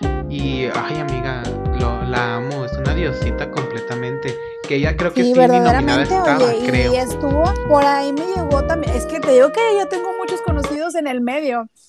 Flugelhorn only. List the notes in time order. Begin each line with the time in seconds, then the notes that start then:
0.05 G4
0.41 F4
1.47 G4
5.70 A#4
6.41 G#4
6.75 B4
8.17 A#4
8.52 D5
8.88 D#5
9.59 D5
9.95 A#4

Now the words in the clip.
Y, ay, amiga, lo, la amo, es una diosita completamente. Que ella creo que sí, verdaderamente, oye, y estuvo, por ahí me llegó también, es que te digo que yo tengo muchos conocidos en el medio.